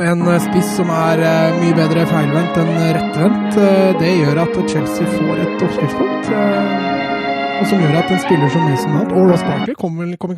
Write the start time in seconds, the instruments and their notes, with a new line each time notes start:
0.20 felt piano C#2, cello F3, violin section G#4
0.37 felt piano G#2
0.53 felt piano G#3
0.71 cello A#3, felt piano G#4
0.88 felt piano F5
0.96 cello G#3, violin section A#4
1.04 felt piano G#4
1.21 cello G#3, violin section C5, felt piano F5
1.38 felt piano G#3
1.49 cello C4
1.55 felt piano G#2
1.73 felt piano C#2, cello A#3, violin section C#5
1.90 felt piano G#3
1.99 cello G#3
2.07 felt piano G#2
2.24 cello A#3, felt piano G#4
2.42 felt piano F5
2.51 cello G#3
2.60 felt piano G#4
2.75 felt piano F5, violin section F5
2.92 felt piano G#3
3.09 felt piano G#2
3.26 felt piano G#2, violin section G#4
3.42 felt piano D#3
3.59 felt piano A#3
3.77 cello C4, felt piano G#4
3.94 felt piano C5
4.02 violin section A#4
4.11 felt piano G#4
4.27 cello A#3, violin section A#4, felt piano C5
4.46 felt piano A#3
4.52 cello G#3
4.62 felt piano D#3
4.77 felt piano G#2, cello G#3, violin section C5
4.95 felt piano A#3
5.02 cello F#3
5.12 felt piano D#3
5.27 cello G#3, felt piano G#4
5.45 felt piano C5
5.54 cello A#3
5.61 felt piano G#4
5.77 cello C4, felt piano C5, violin section D#5
5.95 felt piano A#3
6.11 felt piano D#3
6.26 felt piano C#2, cello C#4, violin section F5
6.44 felt piano G#2
6.52 cello D#4
6.59 felt piano C#4
6.77 felt piano G#4
6.94 felt piano C#5
7.11 felt piano G#4
7.27 cello C#4, felt piano C#5
7.43 felt piano C#4
7.61 felt piano G#2
7.78 felt piano D#2, violin section F#5
7.95 felt piano A#2
8.12 felt piano C#4
8.27 cello C4, felt piano F#4, violin section A#5
8.46 felt piano A#4
8.53 cello A#3
8.63 felt piano F#4
8.77 cello G#3, felt piano A#4
8.94 felt piano C#4
9.02 cello F#3
9.12 felt piano A#2
9.28 felt piano F#2, cello A#3, violin section F#5
9.45 felt piano C#3
9.54 cello G#3
9.63 felt piano C#4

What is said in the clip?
En eh, spiss som er eh, mye bedre feilvendt enn rettvendt. Eh, det gjør at Chelsea får et oppspillspunkt. og som gjør at en spiller som Mason Mount og Ross Barkley kommer vel- ikke